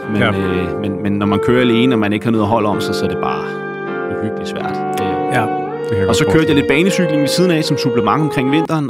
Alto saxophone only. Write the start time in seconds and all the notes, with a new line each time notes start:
Already playing: G4
1.19 A4
2.32 G4
4.59 F#4
5.72 A#4
6.85 C5
7.64 A#4
8.06 G#4